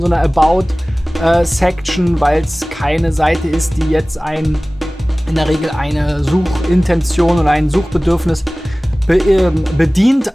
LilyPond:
<<
  \new Staff \with { instrumentName = "Sub bass" } { \clef bass \time 4/4 \key g \dorian \tempo 4 = 164 a,,8. e,,8. c,4 d,4. | g,,4~ g,,16 r16 bes,,4. r4 | g,,8. d,8. bes,,4. r4 | g,,4~ g,,16 r16 bes,,4. r4 |
g,,8. d,8. bes,,4. bes,,4 | a,,4~ a,,16 r16 c,4. r4 | a,,8. e,,8. c,4. r4 | }
  \new DrumStaff \with { instrumentName = "Drums" } \drummode { \time 4/4 <hh bd>16 bd16 hh16 hh16 <hh sn>8 <hh bd>16 sn16 hh16 bd16 hh16 sn16 <hh sn>16 sn16 <hh bd>16 sn16 | <hh bd>16 sn16 hh8 <hh sn>8 <hh bd>16 sn16 hh16 sn16 <hh bd>16 hh16 <hh sn>16 sn16 <hh bd>8 | <hh bd>16 bd16 hh16 hh16 <hh sn>8 <hh sn>8 <hh bd>16 <hh sn>8 <hh bd>16 r8 hh16 sn16 | <hh bd>16 sn16 hh8 <hh sn>8 <hh bd>16 sn16 hh16 sn16 <hh sn>16 <hh sn>16 <hh sn>16 <hh sn>16 <hh bd>8 |
<hh bd>16 bd16 hh16 hh16 <hh sn>8 <hh sn>16 <hh sn>16 <hh sn>8 <hh bd>16 sn16 hh16 sn16 <hh sn>16 <hh sn>16 | <hh bd>16 sn16 hh8 <hh sn>8 <hh bd>16 sn16 hh16 sn16 <hh bd>16 hh16 <hh sn>16 sn16 <hh bd>8 | <hh bd>16 bd16 hh16 hh16 <hh sn>8 <hh sn>8 <hh bd>16 <hh sn>8 <hh bd>16 r8 hh16 sn16 | }
>>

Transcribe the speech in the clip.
so einer About äh, Section, weil es keine Seite ist, die jetzt ein in der Regel eine Suchintention oder ein Suchbedürfnis be ähm, bedient,